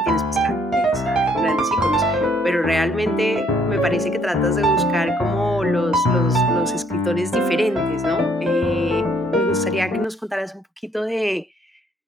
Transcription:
0.06 D2 B5
0.36 G5
0.49 G3 B3 F4
0.72 F5
0.84 D#5
0.92 C2 E5
1.06 F5
1.16 G5
1.27 G#5
1.35 A3 C4 E4 A5
1.48 C6
1.59 D6
1.71 B5
1.77 G1
1.82 C6
1.93 A5
2.02 E5
2.14 C5
2.20 A3 C4 E4 B4
2.64 E2
3.06 G3 D4 E4
3.36 E5
3.48 A1 C#3
3.77 C#5
3.91 G3 A3 C#4
4.34 D2 D3
4.63 A5
4.76 F3 C4 D4
5.08 F5
5.20 A1
5.62 F3 C4 D4
5.93 B5
6.05 B1 B2
6.35 A5
6.47 A3 B3 D4
6.90 G2
7.32 G3 B3 C4 F4 C5
7.75 C2 E4 E5
8.04 E4 E5
8.18 E3 A3 C4 D4 D5
8.46 C4 C5
8.62 G1
8.91 A3 A4
9.04 E3 A3 C4 D4
9.24 A4
9.33 A#3 A#4
9.48 G2
9.91 G3 A3 A#3 F4

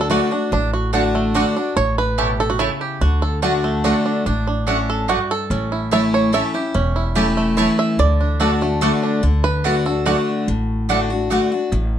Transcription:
Already playing: D2 D4
0.01 A4
0.10 D3 A3 D4 F#4 D5 F#5
0.31 D4 F#4
0.52 A1 A2 D4
0.73 F#4
0.93 D3 A3 D4 F#4 D5 F#5
1.15 A3
1.34 D3 A3 D4 F#4 D5 F#5
1.56 D4 F#4
1.76 A1 A2 C#5
1.98 B4
2.18 B2 A3 E4 G4 C#5 A5
2.40 A4
2.50 F#4
2.59 C#3 A3 E4 C#5 A5
2.81 G4
3.01 D2 D3 F#4
3.22 A4
3.42 D3 A3 D4 F#4 D5 F#5
3.64 A3
3.84 D3 A3 D4 F#4 D5 F#5
4.06 D4
4.26 A1 A2 D4
4.47 D4
4.67 A3 C#4 D4 F#4 D5 F#5
4.90 A4
5.08 G2 A3 F#4 D5 F#5
5.31 A4
5.50 A1 A2 C#4
5.72 E4
5.91 E3 A3 C#4 E4 C#5 E5 A5
6.14 C#5
6.32 E3 A3 C#4 E4 C#5 E5 A5
6.54 C#4 E4 G4
6.74 E1 E2 C#4
6.96 E4
7.15 E3 A3 C#4 E4 G4 C#5 A5
7.37 A3
7.57 E3 A3 C#4 E4 C#5 A5
7.79 E5
7.99 D2 D3 D5
8.21 D4
8.40 D3 A3 D4 F#4 A4 D5 F#5
8.61 A3 D4 F#4
8.81 D3 A3 D4 F#4 A4 D5 F#5
9.03 D4
9.23 D2 D3
9.44 B4
9.64 D3 A3 D4 F#4 D5 F#5
9.86 D4 F#4 A4
10.06 D3 A3 D4 F#4 D5 F#5
10.48 A1 A2
10.89 D3 A3 D4 F#4 D5 F#5
11.10 D4 F#4
11.30 D3 A3 D4 F#4 D5 F#5
11.52 D4 F#4
11.72 A1 A2

